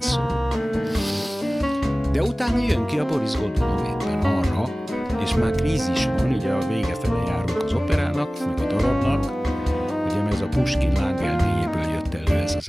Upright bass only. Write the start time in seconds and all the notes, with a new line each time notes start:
0.08 C2
0.30 C2
0.74 G2
0.95 G2
1.83 C#2
2.04 C#2
2.47 G#1
2.69 F#2
3.57 B1
3.78 B1
4.22 F#2
4.44 F#2
5.31 F1
5.53 F1
5.97 C2
6.18 C2
7.05 A#1
7.27 A#1
7.70 F2
7.92 F2
8.79 G1
9.01 G1
9.44 D#2
9.66 D#2
10.53 C2
10.74 C2
11.19 G2
11.40 G2
12.27 F2
12.49 F2